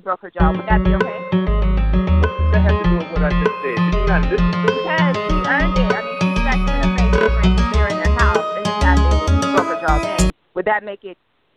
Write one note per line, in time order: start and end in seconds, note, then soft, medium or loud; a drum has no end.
0.39 0.49 G#1 medium
0.39 0.53 F#3 medium
0.39 10.30 D#6 medium
0.54 0.68 C4 medium
0.70 0.79 G#1 medium
0.70 0.84 F#3 medium
0.85 0.95 G#1 medium
0.85 0.99 F#3 medium
1.01 1.30 C5 medium
1.01 cross-stick medium
1.32 1.46 F#3 medium
1.47 1.98 G#1 medium
1.47 1.60 G#3 medium
1.62 1.76 F#3 medium
1.77 1.91 C4 medium
1.93 2.06 F#3 medium
2.07 2.27 D#2 medium
2.07 2.21 F#3 medium
2.23 2.52 C5 medium
2.23 cross-stick medium
2.38 2.75 D#2 medium
2.53 2.67 F#3 medium
2.69 2.83 G#3 medium
2.84 2.94 F1 medium
2.84 2.98 F3 medium
3.00 3.14 C4 medium
3.15 3.24 F1 medium
3.15 3.29 F3 medium
3.30 3.40 F1 medium
3.30 3.44 F3 medium
3.46 3.75 C5 medium
3.46 cross-stick medium
3.77 3.90 F3 medium
3.92 4.28 F1 medium
3.92 4.06 G#3 medium
4.07 4.21 F3 medium
4.23 4.36 C4 medium
4.37 4.47 F1 medium
4.37 4.52 F3 medium
4.53 4.67 F3 medium
4.68 4.97 C5 medium
4.68 cross-stick medium
4.98 5.12 F3 medium
5.14 5.28 G#3 medium
5.29 5.38 D#1 loud
5.29 5.43 F#3 medium
5.44 5.58 C#4 medium
5.60 5.69 D#1 medium
5.60 5.74 F#3 medium
5.75 5.84 D#1 medium
5.75 5.89 F#3 medium
5.90 6.20 C#5 medium
5.90 cross-stick medium
6.21 6.35 F#3 medium
6.36 6.88 D#1 medium
6.36 6.50 A#3 medium
6.52 6.66 F#3 medium
6.67 6.81 C#4 medium
6.83 6.96 F#3 medium
6.97 7.16 A#1 medium
6.97 7.12 F#3 medium
7.13 7.42 C#5 medium
7.13 cross-stick soft
7.15 cross-stick soft
7.18 cross-stick medium
7.21 cross-stick medium
7.23 cross-stick medium
7.26 7.64 A#1 medium
7.26 cross-stick medium
7.43 7.57 F#3 medium
7.58 7.72 A#3 medium
7.74 7.83 C#2 loud
7.74 7.88 G#3 medium
7.90 8.03 D#4 medium
8.05 8.14 C#2 medium
8.05 8.18 G#3 medium
8.19 8.29 C#2 medium
8.19 8.33 G#3 medium
8.34 8.64 D#5 medium
8.34 cross-stick medium
8.65 8.79 G#3 medium
8.81 9.18 C#2 medium
8.81 8.95 C#4 medium
8.97 9.10 G#3 medium
9.11 9.25 D#4 medium
9.27 9.36 E2 medium
9.27 9.41 C#4 medium
9.42 9.56 C#4 medium
9.57 9.71 E4 medium
9.57 cross-stick medium
9.88 9.98 G#1 medium
9.88 10.02 E4 medium
10.03 10.17 D#4 medium
10.18 10.28 G#1 medium
10.18 10.30 F#3 medium
10.18 shaker soft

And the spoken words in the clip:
broke her jaw, would that be okay? what does that have to do with what I just said? Did you not listen to me? Because she earned it. I mean, she scratched him in the face. Say, for instance, they were in their house and this happened, and he broke her jaw. Then would that make it